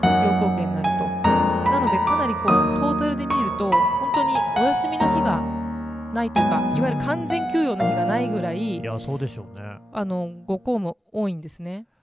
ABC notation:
X:1
M:6/8
L:1/16
Q:3/8=45
K:Ebm
V:1 name="Grand piano"
g4 a2 b2 c' b =d'2 | e'4 d'2 c'2 b a g2 | b6 a4 g2 | f8- f2 z2 |]
V:2 name="Grand piano"
[G,,G,B,E]6 [F,,A,B,=D]6 | [E,,G,B,E]12 | [E,,=G,DE]6 [A,,_G,CE]6 | [B,,F,B,=D]12 |]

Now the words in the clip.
行幸系になると。なのでかなりこうトータルで見ると本当にお休みの日がないというかいわゆる完全休養の日がないぐらい、いやそうでしょうね。あのご公務多いんですね。